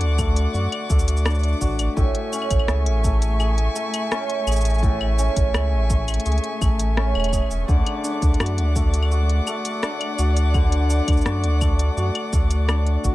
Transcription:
Already playing: hammered dulcimer D3 A3 D4 F#4, string quartet A3 D5 F#5 D6
0.01 sub bass D2, closed hi-hat
0.18 hammered dulcimer A3, kick, claves, shaker
0.36 closed hi-hat, shaker
0.54 sub bass F#2, hammered dulcimer F#4, shaker
0.72 closed hi-hat, claves
0.90 sub bass D2, hammered dulcimer A3, kick, shaker
0.99 shaker
1.08 closed hi-hat, shaker
1.17 shaker
1.25 hammered dulcimer D4, cross-stick, claves, shaker
1.30 shaker
1.35 shaker
1.39 shaker
1.43 closed hi-hat, shaker
1.48 shaker
1.52 shaker
1.57 shaker
1.61 sub bass A1, hammered dulcimer F#4, kick, shaker
1.79 closed hi-hat, claves, shaker
1.97 sub bass A1, hammered dulcimer A2, string quartet E5 G#5 C#6, kick, shaker
2.15 closed hi-hat
2.32 hammered dulcimer C#4, claves, shaker
2.42 claves
2.51 sub bass A1, kick, closed hi-hat, claves, shaker
2.59 claves
2.68 sub bass C#2, hammered dulcimer G#4, cross-stick, shaker
2.86 sub bass A1, closed hi-hat, claves
3.04 hammered dulcimer A3, kick, shaker
3.22 closed hi-hat, shaker
3.40 hammered dulcimer G#4, claves, shaker
3.58 closed hi-hat
3.76 hammered dulcimer A3, shaker
3.94 closed hi-hat, claves, shaker
4.11 hammered dulcimer C#4, cross-stick, shaker
4.30 closed hi-hat
4.47 sub bass A1, hammered dulcimer G#4, claves, shaker
4.52 shaker
4.56 shaker
4.61 shaker
4.65 closed hi-hat, shaker
4.70 shaker
4.74 shaker
4.79 shaker
4.83 hammered dulcimer A2, kick, shaker
5.01 claves
5.18 hammered dulcimer C#4, shaker
5.36 sub bass A1, kick, closed hi-hat, shaker
5.54 sub bass C#2, hammered dulcimer G#4, cross-stick, claves, shaker
5.72 sub bass A1
5.90 hammered dulcimer A3, kick, shaker
6.08 closed hi-hat, claves, shaker
6.14 closed hi-hat
6.20 closed hi-hat
6.25 sub bass C#2, hammered dulcimer G#4, closed hi-hat, shaker
6.32 closed hi-hat
6.38 closed hi-hat
6.44 closed hi-hat
6.61 sub bass A1, hammered dulcimer A3, kick, claves, shaker
6.79 closed hi-hat, shaker
6.97 hammered dulcimer C#4, cross-stick
7.15 sub bass E1, claves
7.20 claves
7.24 closed hi-hat, claves
7.29 hammered dulcimer G#4, claves
7.33 kick, claves, shaker
7.42 claves
7.46 claves
7.51 sub bass E1, shaker
7.68 sub bass D2, hammered dulcimer D3, string quartet D5 F#5 D6, kick, shaker
7.86 closed hi-hat, claves
8.04 hammered dulcimer D4, shaker
8.22 sub bass D2, kick, closed hi-hat, shaker
8.34 closed hi-hat
8.40 sub bass F#2, hammered dulcimer F#4, cross-stick, claves, shaker
8.46 closed hi-hat
8.58 sub bass D2, closed hi-hat
8.76 hammered dulcimer A3, kick, shaker
8.94 closed hi-hat, shaker
9.02 claves
9.11 hammered dulcimer F#4, shaker
9.29 closed hi-hat
9.47 hammered dulcimer A3, claves, shaker
9.65 closed hi-hat, shaker
9.83 hammered dulcimer D4, cross-stick, shaker
10.01 closed hi-hat, claves
10.19 sub bass D2, hammered dulcimer F#4, shaker
10.37 closed hi-hat, shaker
10.54 hammered dulcimer D3, kick, claves, shaker
10.72 closed hi-hat
10.90 hammered dulcimer D4, shaker
11.08 sub bass D2, kick, closed hi-hat, claves, shaker
11.12 shaker
11.17 shaker
11.21 shaker
11.26 sub bass F#2, hammered dulcimer F#4, cross-stick, shaker
11.44 sub bass D2, closed hi-hat
11.61 hammered dulcimer A3, kick, claves, shaker
11.79 closed hi-hat, shaker
11.97 sub bass F#2, hammered dulcimer F#4, shaker
12.15 closed hi-hat, claves
12.33 sub bass D2, hammered dulcimer A3, kick, shaker
12.51 closed hi-hat, shaker
12.69 hammered dulcimer D4, cross-stick, claves, shaker
12.87 closed hi-hat
13.04 sub bass A1, hammered dulcimer F#4, kick, shaker

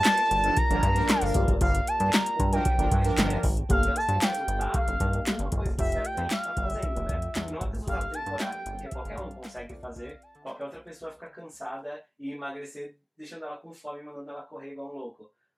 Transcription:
Already playing: fm electric piano A#3 F4 G4 A#4 D5, analog synth lead A5
0.04 snare, clap, closed hi-hat
0.18 closed hi-hat
0.31 analog synth bass G1, closed hi-hat
0.44 analog polysynth F3 D4 A4, closed hi-hat
0.57 analog synth lead A#5, kick, closed hi-hat
0.70 analog synth bass G1, analog polysynth F3 D4 A#4, closed hi-hat
0.83 analog synth bass G2, kick, closed hi-hat
0.96 analog polysynth F3 D4 A#4, closed hi-hat
1.09 analog synth lead F5, snare, clap, closed hi-hat
1.21 analog synth bass G1, closed hi-hat
1.34 analog synth bass G1, fm electric piano A#3 F4 G4 A#4 D5, kick, closed hi-hat
1.48 analog synth bass G#1, kick, closed hi-hat
1.61 analog synth bass G1, analog synth lead F5, kick, closed hi-hat
1.75 closed hi-hat
1.87 analog synth lead A5, closed hi-hat
2.00 analog synth bass G2, closed hi-hat
2.13 analog synth lead A#5, snare, clap, closed hi-hat
2.26 closed hi-hat
2.39 analog synth bass G2, kick, closed hi-hat
2.53 analog polysynth F3 D4 A#4, analog synth lead G5, closed hi-hat
2.65 kick, closed hi-hat
2.78 analog synth bass G1, analog polysynth F3 D4 A#4, closed hi-hat
2.91 analog synth bass G2, kick, closed hi-hat
3.04 analog polysynth F3 D4 A#4, closed hi-hat
3.18 analog synth bass G1, snare, clap, closed hi-hat
3.30 closed hi-hat
3.43 analog synth bass G#1, kick, open hi-hat
3.57 closed hi-hat
3.69 analog synth bass G1, fm electric piano A#3 G4 A4 F5, analog synth lead F5, kick, closed hi-hat
3.83 closed hi-hat
3.96 analog synth lead A5, closed hi-hat
4.09 analog synth bass G2, closed hi-hat
4.21 analog synth lead G5, snare, clap, closed hi-hat
4.35 closed hi-hat
4.48 analog synth bass G1, closed hi-hat
4.61 closed hi-hat
4.74 analog synth lead F5, kick, closed hi-hat
4.87 analog synth bass G1, closed hi-hat
5.00 analog synth bass G2, kick, closed hi-hat
5.13 closed hi-hat
5.26 snare, clap, closed hi-hat
5.39 analog synth bass G1, closed hi-hat
5.52 analog synth bass G1, kick, closed hi-hat
5.65 analog synth bass F#1, kick, closed hi-hat
5.78 analog synth bass F1, fm electric piano A3 F4 G4 G5, analog synth lead E5, kick, closed hi-hat
5.92 closed hi-hat
6.05 analog synth lead G5, closed hi-hat
6.17 analog synth bass F2, closed hi-hat
6.30 analog synth lead F5, snare, clap, closed hi-hat
6.44 closed hi-hat
6.57 analog synth bass G1, kick, closed hi-hat
6.67 analog synth lead E5, closed hi-hat
6.83 analog synth lead E5, kick, closed hi-hat
6.96 analog synth bass F1, closed hi-hat
7.09 analog synth bass F2, kick, closed hi-hat
7.22 closed hi-hat
7.35 analog synth bass E2, snare, clap, closed hi-hat
7.48 closed hi-hat
7.61 analog synth bass G#1, kick, closed hi-hat
7.75 closed hi-hat
7.87 analog synth bass G1, fm electric piano A#3 G4 A4 F5, analog synth lead F5, kick, closed hi-hat
8.01 closed hi-hat
8.14 analog synth lead A5, closed hi-hat
8.26 analog synth bass G2, closed hi-hat
8.39 analog synth lead G5, snare, clap, closed hi-hat
8.52 closed hi-hat
8.66 analog synth bass G1, closed hi-hat
8.79 closed hi-hat
8.85 analog synth lead E5
8.91 analog synth lead F5, kick, closed hi-hat
9.05 analog synth bass G1, closed hi-hat
9.18 analog synth bass G2, kick, closed hi-hat
9.31 closed hi-hat
9.44 snare, clap, closed hi-hat
9.56 analog synth bass G1, closed hi-hat
9.69 analog synth bass D2, fm electric piano C4 F4 A4 D5, kick, closed hi-hat
9.83 analog synth bass D#2, kick, closed hi-hat
9.96 analog synth bass D2, analog synth lead F5, kick, closed hi-hat
10.09 closed hi-hat
10.22 analog synth lead A5, closed hi-hat
10.35 analog synth bass D3, closed hi-hat
10.48 analog synth lead G5, snare, clap, closed hi-hat
10.61 closed hi-hat
10.74 analog synth bass D2, analog synth lead F5, kick, closed hi-hat
10.87 closed hi-hat
11.00 kick, snare, closed hi-hat
11.14 analog synth bass D2, snare, closed hi-hat
11.26 analog synth bass D3, closed hi-hat
11.39 snare, closed hi-hat
11.52 analog synth bass D2, snare, closed hi-hat
11.65 closed hi-hat
11.78 analog synth bass D#2, snare, open hi-hat
11.91 snare, closed hi-hat

